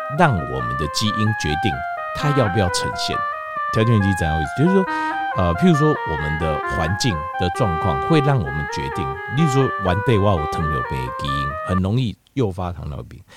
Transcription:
Already playing: D#5
0.17 F5
0.38 D#5
0.60 D5
0.83 C5
1.06 D5
1.26 G#5
1.50 G5
1.74 F5
1.97 D#5
2.20 C4
2.47 G5
2.68 B4
2.92 F5
3.13 D5
3.33 D#5
3.57 D5
3.79 C5
4.00 G#5
4.22 G5
4.45 F5
4.66 B4
4.86 D#4
5.11 G5
5.32 C5
5.55 F5
5.74 D5
5.96 A#4
6.18 G#4
6.41 G4
6.63 F4
6.88 G#5
7.12 C5
7.33 G5
7.54 G4
8.45 G#4
8.69 A#4
8.92 G4
9.14 G#4
9.38 G4
9.62 D5
9.87 B4
10.12 C5
10.37 G4
10.61 D5
10.85 A#4
11.07 C5
11.27 D5
11.50 D#5
11.72 D5

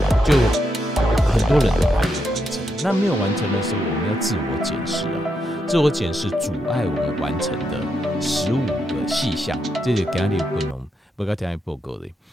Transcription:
Already playing: C3 A3 B3 E4
0.00 A4
0.11 A1 E5, kick, closed hi-hat
0.21 A4
0.32 A1 A4, snare, clap, closed hi-hat, crash
0.43 A4
0.53 D5, closed hi-hat, shaker
0.64 A4
0.75 A4, closed hi-hat, crash
0.96 A1 A4, closed hi-hat
1.07 A4
1.18 E5, kick, closed hi-hat, crash
1.29 A1 A4
1.39 A4, closed hi-hat, shaker
1.50 E1 E5
1.61 A4, closed hi-hat, crash
1.72 A4
1.82 D5, kick, closed hi-hat
1.93 A1 A4
2.03 snare, clap, closed hi-hat, crash
2.14 A4, shaker
2.25 C5, closed hi-hat
2.36 A4, shaker
2.46 A4, closed hi-hat, crash
2.68 A4, closed hi-hat
2.79 A4, shaker
2.89 E3 G3 B3 G4 B4, downlifter
3.00 E4
3.11 E4
3.22 B4
3.32 E4
3.43 E4
3.54 B4
3.64 E4
3.75 E4
3.86 E4
3.96 A4
4.07 E4
4.18 E4
4.39 E4
4.50 E4
4.61 E5, closed hi-hat
4.71 E4
4.82 E4, closed hi-hat, shaker
4.93 E5
5.03 E4, closed hi-hat
5.14 E4
5.25 E5, closed hi-hat
5.36 E4
5.46 E4, closed hi-hat
5.57 E4
5.68 D5, closed hi-hat
5.79 E4, shaker
5.89 E4, closed hi-hat
6.11 E4, closed hi-hat
6.22 E4, shaker
6.32 F#2 D3 F#3 A3 F#4 D5, closed hi-hat
6.43 D4
6.54 D4, closed hi-hat, shaker
6.65 D5
6.75 D4, closed hi-hat
6.86 D4
6.96 D5, closed hi-hat
7.07 D4
7.18 D4, closed hi-hat
7.29 D4
7.39 C5, closed hi-hat, shaker
7.50 D4
7.61 D4, closed hi-hat
7.82 D4, closed hi-hat
7.93 D4
8.03 D5, closed hi-hat
8.14 D4
8.25 D4, closed hi-hat, shaker
8.36 D5
8.46 D4, closed hi-hat
8.57 D4
8.68 D5, closed hi-hat
8.79 D4
8.89 D4, closed hi-hat
9.00 D4
9.11 E5, closed hi-hat
9.22 D4, shaker
9.32 D4, closed hi-hat
9.53 D4, closed hi-hat
9.64 D4, shaker
9.75 G3 B3 G4 E5, closed hi-hat
9.86 G4
9.96 G4, closed hi-hat, shaker
10.07 E5
10.18 G4, closed hi-hat
10.29 G4
10.39 E5, closed hi-hat
10.50 G4
10.61 G4, closed hi-hat

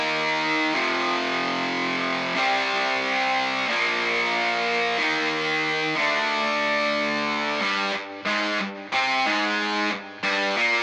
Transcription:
Already playing: D#3 A#3 D#4
0.73 F2 C3 F3
2.36 C3 G3 C4
3.68 A#2 F3 A#3
4.98 D#3 A#3 D#4
5.96 D3 A3 D4
7.61 G2 G3
7.93 G2
8.26 G#2 G#3
8.60 G2
8.92 C3 C4
9.26 G#2 G#3
9.91 G2
10.23 G2 G3
10.56 A#2 A#3

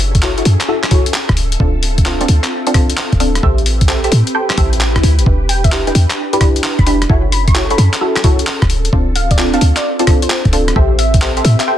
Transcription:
Already playing: F#1 C#4 G#4 A4 E5
0.00 open hi-hat
0.15 kick, closed hi-hat
0.22 E4 F#4 A4 C#5, clap
0.38 E4 F#4 A4 C#5, closed hi-hat
0.45 F#2, open hi-hat
0.61 clap, closed hi-hat
0.68 E4 F#4 A4 E5
0.83 cross-stick, clap, closed hi-hat
0.91 E4 F#4 A4 C#5, kick, open hi-hat
1.06 closed hi-hat
1.14 clap
1.29 D1, kick, cross-stick, closed hi-hat
1.37 C4 F4, open hi-hat
1.52 closed hi-hat
1.60 D1 C4 D4 F4 A4, kick
1.83 open hi-hat
1.98 kick, closed hi-hat
2.06 C4 D4 F4 A4, clap
2.21 C4 D4 F4 A4, closed hi-hat
2.28 D2, open hi-hat
2.44 clap, closed hi-hat
2.67 C4 D4 F4 A4, closed hi-hat
2.74 C4 D4 F4 A4, kick, cross-stick, open hi-hat
2.90 closed hi-hat
2.97 clap
3.12 D1, kick, closed hi-hat
3.20 C4 D4 F4 A4, open hi-hat
3.35 cross-stick, closed hi-hat
3.43 A1 C4 G4 A4 B4 C5 E5, kick
3.58 closed hi-hat
3.66 open hi-hat
3.81 kick, closed hi-hat
3.89 G4 A4 C5 E5, clap
4.04 G4 A4 C5 E5, closed hi-hat
4.12 A2, open hi-hat
4.27 closed hi-hat
4.35 G4 A4 C5 G5, swell
4.50 cross-stick, clap, closed hi-hat
4.58 A1 G4 A4 C5 E5, kick, open hi-hat
4.73 closed hi-hat
4.81 clap
4.96 kick, cross-stick, closed hi-hat
5.03 D2, open hi-hat
5.19 G1, closed hi-hat
5.26 E1 D4 E4 G4 B4, kick
5.49 G5, open hi-hat
5.64 E5, kick, closed hi-hat
5.72 D4 E4 G4 B4, clap
5.87 D4 E4 G4 B4 G5, closed hi-hat
5.95 E2, open hi-hat
6.10 clap, closed hi-hat
6.33 D4 E4 G4 B4, closed hi-hat
6.41 D4 E4 G4 B4, kick, cross-stick, open hi-hat
6.56 closed hi-hat
6.64 clap
6.79 E1 B5, kick, closed hi-hat
6.86 D4 E4 G4 B4 B5, open hi-hat
7.02 cross-stick, closed hi-hat
7.09 F#1 C#4 E4 F#4 G#4 A4 C#5, kick
7.32 B5, open hi-hat
7.48 C#6, kick, closed hi-hat
7.55 E4 F#4 A4 C#5, clap
7.70 E4 F#4 A4 C#5 B5, closed hi-hat
7.78 F#2 B5, open hi-hat
7.93 clap, closed hi-hat
8.01 E4 F#4 A4 E5
8.16 cross-stick, clap, closed hi-hat
8.24 E4 F#4 A4 C#5, kick, open hi-hat
8.39 closed hi-hat
8.47 clap
8.62 D1, kick, cross-stick, closed hi-hat
8.70 C4 F4, open hi-hat
8.85 closed hi-hat
8.93 D1 C4 D4 F4 A4, kick
9.16 F5, open hi-hat
9.31 D5, kick, closed hi-hat
9.38 C4 D4 F4 A4, clap
9.54 C4 D4 F4 A4 F5, closed hi-hat
9.61 D2, open hi-hat
9.76 D5, clap, closed hi-hat
9.99 C4 D4 F4 A4, closed hi-hat
10.07 C4 D4 F4 A4, kick, cross-stick, open hi-hat
10.22 C5, closed hi-hat
10.30 C5, clap
10.45 D1, kick, closed hi-hat
10.53 C4 D4 F4 A4, open hi-hat
10.68 cross-stick, closed hi-hat
10.76 A1 G4 A4 B4 C5 E5, kick
10.99 E5, open hi-hat
11.14 kick, closed hi-hat
11.22 G4 A4 C5 E5, clap
11.37 G4 A4 C5 E5, closed hi-hat
11.45 A2 E5, open hi-hat
11.60 E5, clap, closed hi-hat
11.67 G4 A4 C5 E5 G5

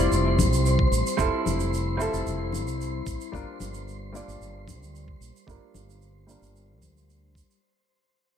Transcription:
Already playing: G3 C4 E4 F4 C5 D5 C6
0.11 F1, shaker
0.39 kick, high conga, shaker
0.52 C2, shaker
0.66 shaker
0.79 kick
0.92 A1, shaker
1.07 shaker
1.17 F1 G3 C4 E4 F4 A4, kick, shaker
1.46 F1, high conga, shaker
1.60 shaker
1.74 shaker
1.97 G3 C4 E4 F4, shaker
2.01 A4
2.13 F1, shaker
2.26 F1, shaker
2.52 high conga, shaker
2.66 C2, shaker
2.81 shaker
3.06 A1, kick, shaker
3.21 shaker
3.32 G1 G3 A#3 D4 F4 A#4, kick, shaker
3.60 G1, high conga, shaker
3.74 shaker
3.88 shaker
4.12 G3 A#3 D4 F4 D5, shaker
4.28 G1, shaker
4.40 G1, shaker
4.68 kick, high conga, shaker
4.81 D2, shaker
4.95 shaker
5.08 kick
5.20 A#1, shaker
5.36 shaker
5.47 G1 G3 A#3 D4 F4 A#4, kick, shaker
5.74 G1, high conga, shaker
5.90 shaker
6.02 shaker
6.27 G3 A#3 D4 F4 A#4, shaker
6.42 G1, shaker
6.56 shaker
6.82 D2, kick, high conga, shaker
6.97 shaker
7.10 shaker
7.35 kick, shaker
7.51 shaker

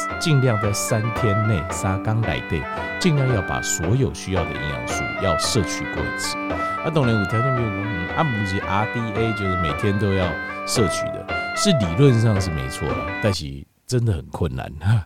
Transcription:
Already playing: E5
0.08 G2 D3 F4 F5, frame drum
0.51 E5
0.63 D4 D5, frame drum
0.89 C4 C5
1.03 D4 D5
1.16 E4 E5, frame drum
1.43 F4 F5
1.57 E4 E5
1.69 D4 D5, frame drum
2.22 B3 B4, frame drum
2.62 A3 A4
2.76 B3 B4, frame drum
3.01 D4 D5
3.16 F4 F5
3.28 G4 G5, frame drum
3.83 frame drum
4.35 G2 D3 D4 D5, frame drum
4.56 B4
4.70 D4 D5
4.89 F4 F5, frame drum
5.09 F4
5.17 E4 E5
5.44 D4 D5, frame drum
5.57 C4 C5
5.84 B4
5.97 C4 C5, frame drum
6.23 D4 D5
6.50 E4 E5, frame drum
6.77 D4 D5
7.03 F4 F5, frame drum
7.29 E4 E5
7.55 D4 D5, frame drum
7.82 B3 B4
8.08 B3 B4, frame drum
8.35 C4
8.62 G2 D3 D4 D5, frame drum
8.80 B3 B4
8.99 D4 D5
9.15 F4 F5, frame drum
9.43 E5
9.69 D4 D5, frame drum
9.83 C4 C5
10.10 B4
10.22 C4 C5, frame drum
10.50 D4 D5
10.75 E4 E5, frame drum
10.82 E4
10.88 E4
11.28 F4 F5, frame drum
11.55 E4 E5
11.82 D4 D5, frame drum
12.08 C4 C5
12.36 G3 G4, frame drum
12.89 G2 D3 D4 D5, riq, frame drum
13.07 B3 B4
13.25 D4 D5

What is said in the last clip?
尽量在三天内三缸来对，尽量要把所有需要的营养素要摄取过一次。啊，当然有条件比如讲，嗯，按不是 RDA 就是每天都要摄取的，是理论上是没错啦，但是真的很困难。